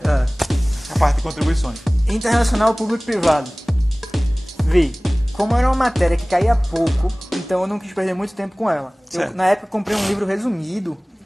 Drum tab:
RD |x---x---x---x---|x---x---x---x---|----------------|----------------|
HH |x-oxxooxx-oxx-ox|x-oxx-oxx-oxx-ox|x-oxxooxx-oxx-ox|x-oxx-oxx-oxx-ox|
TB |xx-xxx-xxx-xxx-x|xx-xxx-xxx-xxx-x|xx-xxx-xxx-xxx-x|xx-xxx-xxx-xxx-x|
SD |----o-------o---|--r-o-or-r--o---|---ro----r--o--r|----or-----ro---|
BD |o---o---o---o---|o---o-----------|o---o---o---o---|o---o---o---o---|

RD |----------------|
HH |o---------------|
TB |----------------|
SD |o---------------|
BD |----------------|